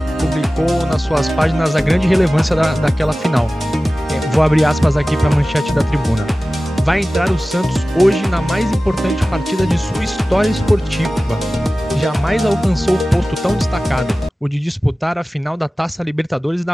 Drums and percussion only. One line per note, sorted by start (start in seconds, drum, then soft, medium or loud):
0.07 closed hi-hat soft
0.19 snare medium
0.19 open hi-hat loud
0.19 shaker medium
0.32 snare soft
0.32 closed hi-hat medium
0.32 shaker soft
0.44 kick loud
0.44 snare loud
0.44 clap loud
0.44 closed hi-hat medium
0.44 shaker medium
0.44 shaker soft
0.56 closed hi-hat soft
0.68 open hi-hat loud
0.68 shaker medium
0.80 snare soft
0.80 closed hi-hat medium
0.80 shaker soft
0.93 kick loud
0.93 closed hi-hat medium
0.93 shaker soft
0.93 shaker medium
1.17 snare medium
1.17 open hi-hat loud
1.17 shaker medium
1.29 closed hi-hat medium
1.29 shaker soft
1.41 kick loud
1.41 snare loud
1.41 clap loud
1.41 closed hi-hat medium
1.41 shaker soft
1.41 shaker loud
1.66 open hi-hat loud
1.66 shaker medium
1.78 closed hi-hat soft
1.78 closed hi-hat medium
1.78 shaker soft
1.90 kick loud
1.90 closed hi-hat medium
1.90 shaker medium
1.90 shaker soft
2.02 snare soft
2.02 closed hi-hat soft
2.02 shaker soft
2.14 kick medium
2.14 clap soft
2.14 open hi-hat loud
2.14 shaker medium
2.27 closed hi-hat medium
2.27 shaker soft
2.39 kick loud
2.39 snare loud
2.39 clap loud
2.39 closed hi-hat medium
2.39 shaker medium
2.39 shaker soft
2.51 snare soft
2.51 closed hi-hat soft
2.63 open hi-hat loud
2.63 shaker medium
2.76 closed hi-hat medium
2.76 shaker soft
2.88 kick loud
2.88 closed hi-hat medium
2.88 shaker medium
2.88 shaker soft
3.00 shaker soft
3.12 open hi-hat loud
3.12 shaker medium
3.24 closed hi-hat medium
3.24 shaker soft
3.36 kick loud
3.36 snare loud
3.36 clap loud
3.36 closed hi-hat medium
3.36 shaker soft
3.36 shaker medium
3.49 closed hi-hat soft
3.49 shaker soft
3.61 open hi-hat loud
3.61 shaker medium
3.73 snare soft
3.73 closed hi-hat medium
3.73 shaker soft
3.85 kick loud
3.85 closed hi-hat medium
3.85 ride medium
3.85 shaker soft
3.85 shaker medium
3.97 closed hi-hat soft
4.09 snare medium
4.09 open hi-hat loud
4.09 ride medium
4.09 shaker medium
4.22 snare medium
4.22 closed hi-hat medium
4.22 shaker soft
4.34 kick loud
4.34 snare loud
4.34 clap loud
4.34 closed hi-hat medium
4.34 ride medium
4.34 shaker soft
4.34 shaker medium
4.46 closed hi-hat soft
4.58 open hi-hat loud
4.58 ride medium
4.58 shaker medium
4.71 snare soft
4.71 closed hi-hat medium
4.71 shaker soft
4.83 kick loud
4.83 closed hi-hat medium
4.83 ride medium
4.83 shaker medium
4.83 shaker soft
5.07 snare medium
5.07 open hi-hat loud
5.07 ride medium
5.07 shaker medium
5.20 closed hi-hat medium
5.20 shaker soft
5.31 kick loud
5.31 snare loud
5.31 clap loud
5.31 closed hi-hat medium
5.31 ride medium
5.31 shaker soft
5.31 shaker medium
5.56 open hi-hat loud
5.56 ride medium
5.56 shaker medium
5.68 closed hi-hat medium
5.68 closed hi-hat soft
5.68 shaker soft
5.80 kick loud
5.80 closed hi-hat medium
5.80 ride medium
5.80 shaker medium
5.80 shaker soft
5.93 snare soft
6.05 kick medium
6.05 open hi-hat loud
6.05 ride medium
6.05 shaker medium
6.17 closed hi-hat medium
6.17 shaker soft
6.29 kick loud
6.29 snare loud
6.29 clap loud
6.29 closed hi-hat medium
6.29 ride medium
6.29 shaker soft
6.29 shaker medium
6.41 snare soft
6.41 closed hi-hat soft
6.53 open hi-hat loud
6.53 ride medium
6.53 shaker medium
6.66 closed hi-hat medium
6.66 shaker soft
6.78 kick loud
6.78 closed hi-hat medium
6.78 ride medium
6.78 shaker soft
6.78 shaker loud
7.02 open hi-hat loud
7.02 ride medium
7.02 shaker medium
7.15 closed hi-hat medium
7.15 shaker soft
7.27 kick loud
7.27 snare loud
7.27 clap loud
7.27 closed hi-hat medium
7.27 ride medium
7.27 shaker soft
7.27 shaker medium
7.39 closed hi-hat soft
7.51 open hi-hat loud
7.51 ride medium
7.51 shaker medium
7.63 closed hi-hat medium
7.63 closed hi-hat soft
7.63 shaker soft
7.75 kick loud
7.75 closed hi-hat medium
7.75 ride medium
7.75 shaker medium
7.75 shaker soft
7.88 closed hi-hat soft
8.00 snare soft
8.00 open hi-hat loud
8.00 ride medium
8.00 shaker medium
8.12 snare medium
8.12 closed hi-hat medium
8.12 shaker soft
8.24 kick loud
8.24 snare loud
8.24 clap loud
8.24 closed hi-hat medium
8.24 ride medium
8.24 shaker medium
8.24 shaker soft
8.37 closed hi-hat soft
8.49 open hi-hat loud
8.49 ride medium
8.49 shaker medium
8.61 snare medium
8.61 closed hi-hat medium
8.61 shaker soft
8.73 kick loud
8.73 closed hi-hat medium
8.73 ride medium
8.73 shaker soft
8.73 shaker loud
8.97 snare medium
8.97 open hi-hat loud
8.97 ride medium
8.97 shaker medium
9.10 closed hi-hat medium
9.10 shaker soft
9.22 kick loud
9.22 snare loud
9.22 clap loud
9.22 closed hi-hat medium
9.22 ride medium
9.22 shaker medium
9.22 shaker soft
9.46 open hi-hat loud
9.46 ride medium
9.46 shaker medium
9.59 closed hi-hat medium
9.59 closed hi-hat soft
9.59 shaker soft
9.70 kick loud
9.70 closed hi-hat medium
9.70 ride medium
9.70 shaker medium
9.70 shaker soft
9.83 snare soft
9.83 shaker soft
9.94 kick medium
9.94 clap soft
9.94 open hi-hat loud
9.94 ride medium
9.94 shaker medium
10.07 closed hi-hat medium
10.07 shaker soft
10.19 kick loud
10.19 snare loud
10.19 clap loud
10.19 closed hi-hat medium
10.19 ride medium
10.19 shaker medium
10.19 shaker soft
10.31 snare soft
10.31 closed hi-hat soft
10.43 open hi-hat loud
10.43 ride medium
10.43 shaker medium
10.56 closed hi-hat medium
10.56 shaker soft
10.68 kick loud
10.68 closed hi-hat medium
10.68 ride medium
10.68 shaker medium
10.68 shaker soft
10.92 open hi-hat loud
10.92 ride medium
10.92 shaker medium
11.05 closed hi-hat medium
11.05 shaker soft
11.16 kick loud
11.16 snare loud
11.16 clap loud
11.16 closed hi-hat medium
11.16 ride medium
11.16 shaker medium
11.16 shaker soft
11.29 closed hi-hat soft
11.41 open hi-hat loud
11.41 ride medium
11.41 shaker medium
11.54 snare soft
11.54 closed hi-hat medium
11.54 shaker soft
11.66 kick loud
11.66 closed hi-hat medium
11.66 ride medium
11.66 shaker soft
11.66 shaker medium
11.78 closed hi-hat soft
11.90 snare soft
11.90 open hi-hat loud
11.90 ride medium
11.90 shaker medium
12.03 snare medium
12.03 closed hi-hat soft
12.03 shaker soft
12.15 kick loud
12.15 snare loud
12.15 clap loud
12.15 closed hi-hat medium
12.15 ride medium
12.15 shaker soft
12.15 shaker medium
12.27 closed hi-hat soft
12.38 open hi-hat loud
12.38 ride medium
12.38 shaker medium
12.51 snare soft
12.51 closed hi-hat medium
12.51 shaker soft
12.63 kick loud
12.63 closed hi-hat medium
12.63 ride medium
12.63 shaker soft
12.63 shaker medium
12.88 snare medium
12.88 open hi-hat loud
12.88 ride medium
12.88 shaker medium
13.00 closed hi-hat medium
13.00 shaker soft
13.12 kick loud
13.12 snare loud
13.12 clap loud
13.12 closed hi-hat medium
13.12 ride medium
13.12 shaker loud
13.12 shaker soft
13.36 open hi-hat loud
13.36 ride medium
13.36 shaker medium
13.49 closed hi-hat soft
13.49 closed hi-hat medium
13.49 shaker soft
13.61 kick loud
13.61 closed hi-hat medium
13.61 ride medium
13.61 shaker soft
13.61 shaker medium
13.73 snare soft
13.85 kick medium
13.85 open hi-hat loud
13.85 ride medium
13.85 shaker medium
13.98 closed hi-hat medium
13.98 shaker soft
14.09 kick loud
14.09 snare loud
14.09 clap loud
14.09 closed hi-hat medium
14.09 ride medium
14.09 shaker medium
14.09 shaker soft
14.22 snare soft
14.22 closed hi-hat soft